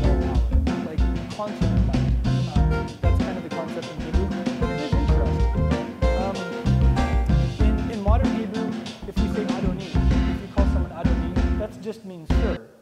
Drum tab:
CC |----------------|----------------|----------------|----------------|
HH |x-x-x-x-x-x-x-o-|x-x-x-x-x-x-x-o-|x-x-x-x-x-x-x-o-|x-x-x-x-x-x-x-o-|
SD |-o--o--o-o-oo---|-o--o--o-o-oo---|-o--o--o-o-oo---|-o--o--o---oo---|
BD |o-o---o----o-o--|o--o-----------o|o-o---o----o-oo-|o--o-----------o|

CC |x-------------x-|
HH |----------------|
SD |o--o--o-o-----o-|
BD |o--o--o-o-----o-|